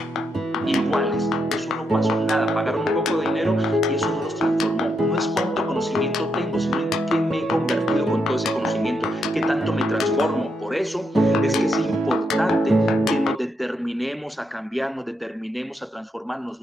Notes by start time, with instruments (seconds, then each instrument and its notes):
Already playing: nylon-string guitar B2 E3 B3 F#4
0.16 nylon-string guitar E4, clap
0.34 nylon-string guitar E3 E4, muted nylon-string guitar stroke
0.55 nylon-string guitar B3
0.60 nylon-string guitar B2 E3 G#3 B3 E4 F#4
0.65 nylon-string guitar B2 E3 G#3 B3 E4
0.69 nylon-string guitar B2 E3 G#3 B3 E4
0.74 nylon-string guitar E2 B2 E3 G#3 B3 E4, clap
0.92 nylon-string guitar E3 G#3 B3 E4 G#4
1.12 nylon-string guitar E2 B2 E3 G#3 B3 E4
1.31 nylon-string guitar B2 D4
1.51 nylon-string guitar E4, muted nylon-string guitar stroke, clap
1.71 clap
1.90 nylon-string guitar A2 E3 A3 C#4 E4 A4
1.98 nylon-string guitar B4
2.04 nylon-string guitar A4
2.29 nylon-string guitar C#5, clap
2.48 nylon-string guitar E3 A3 C#4 E4, clap
2.67 nylon-string guitar A4, muted nylon-string guitar stroke
2.72 nylon-string guitar B4
2.76 nylon-string guitar A4
2.86 nylon-string guitar E3 A3 C#4 E4 G#4
3.06 nylon-string guitar E3 A3 C#4 E4, clap
3.25 nylon-string guitar A3 C#4 E4, clap
3.44 nylon-string guitar A2 E3 A3 C#4 E4 F#4
3.72 nylon-string guitar G#4
3.83 clap
4.01 nylon-string guitar E3 A3 C#4 E4 A4
4.21 nylon-string guitar F#4, muted nylon-string guitar stroke
4.40 nylon-string guitar E3 A3 C#4 E4
4.60 nylon-string guitar E3 A3 C#4 E4 F#4, clap
4.79 nylon-string guitar A3 C#4 E4, clap
4.98 nylon-string guitar E2 B2 E3 G#3 B3 E4 G#4
5.17 nylon-string guitar E3 G#3 B3 E4
5.37 nylon-string guitar E3 G#3 B3 B4, clap
5.56 nylon-string guitar E3 G#3 B3 E4
5.76 nylon-string guitar A4, muted nylon-string guitar stroke
5.95 nylon-string guitar B2 E3 G#3 B3 E4 G#4
6.15 clap
6.34 nylon-string guitar E3 G#3 B3 E4, clap
6.53 nylon-string guitar E2 B2 E3 G#3 B3 E4 B4
6.72 nylon-string guitar E3 G#3 B3 E4
6.92 nylon-string guitar E3 G#3 B3 E4 E5, clap
7.11 nylon-string guitar E3 G#3 B3 E4, clap
7.30 nylon-string guitar C#5, muted nylon-string guitar stroke
7.42 nylon-string guitar C#5
7.49 nylon-string guitar B2 E3 G#3 B3 E4 B4
7.68 nylon-string guitar F#3, clap
7.88 nylon-string guitar E3 G#3 B3 E4
8.07 nylon-string guitar A2 E3 A3 C#4 E4 A4
8.46 nylon-string guitar A3 C#4 E4 C#5, clap
8.56 nylon-string guitar E3 A3 C#4 E4
8.61 nylon-string guitar E3 A3 C#4 E4
8.65 nylon-string guitar A2 E3 A3 C#4 E4, clap
8.84 nylon-string guitar A4, muted nylon-string guitar stroke
9.03 nylon-string guitar E3 A3 C#4 E4 F#4
9.23 nylon-string guitar E3 A3 C#4 E4, clap
9.43 nylon-string guitar A3 C#4 E4, clap
9.61 nylon-string guitar A2 E3 A3 C#4 E4
9.82 nylon-string guitar F#4
10.00 nylon-string guitar A3 C#4 E4 G#4, clap
10.06 nylon-string guitar E3 A3 C#4 E4
10.10 nylon-string guitar E3 A3 C#4 E4
10.14 nylon-string guitar E3 A3 C#4 E4
10.19 nylon-string guitar A2 E3 A3 C#4 E4 A4, clap
11.15 nylon-string guitar A2 C#3 E3 A3 C#4 E4 A4
11.35 nylon-string guitar A3 C#4 E4
11.54 nylon-string guitar E3 A3 C#4 A4, muted nylon-string guitar stroke, clap
11.73 nylon-string guitar A3 C#4 E4, clap
11.83 nylon-string guitar E3 A3 C#4 E4
11.87 nylon-string guitar E3 A3 C#4 E4
11.92 nylon-string guitar A2 E3 A3 C#4 E4, muted nylon-string guitar stroke
12.11 nylon-string guitar A3 C#4 E4
12.30 nylon-string guitar E3 A3 C#4 A4, muted nylon-string guitar stroke, clap
12.49 nylon-string guitar E3 A3 C#4 E4 A4, clap
12.69 nylon-string guitar A2 C#3 E3 A3 C#4 E4 A4
12.88 nylon-string guitar A3 C#4 E4
13.07 nylon-string guitar E3 A3 C#4 A4, muted nylon-string guitar stroke, clap
13.27 nylon-string guitar A3 C#4 E4